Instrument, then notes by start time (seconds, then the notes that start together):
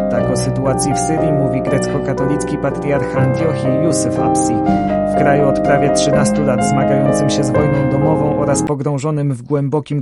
grand piano
Already playing: G1 G2 G3 C4 G4 D#5 F5
0.17 B1 B2 D5
0.66 F3 D4 G4 G5
0.91 F5
1.17 F3 D4 G4 D#5
1.67 B1 B2 D5
2.17 F3 D4 G4 B4
2.71 F3 D4 G4
2.94 B4
3.16 C1 C2 C5
3.41 D5
3.65 D#3 C4 G4 D#5
4.16 D#3 C4 G4 G5
4.66 G1 G2 F5
4.90 D#5
5.14 D#3 C4 G4 F5
5.40 D#5
5.65 D#3 C4 G4 F5
5.89 D#5
6.13 G#1 G#2 C5
6.58 D#3 C4 G#4 F5
6.82 D#5
7.06 D#3 C4 G#4 D5
7.54 D#1 D#2 C5
8.01 D#3 C4 G#4
8.53 D#3 C4 G#4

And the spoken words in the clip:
Tak o sytuacji w Syrii mówi grecko-katolicki patriarcha Antiochii Józef Apsi. W kraju od prawie 13 lat zmagającym się z wojną domową oraz pogrążonym w głębokim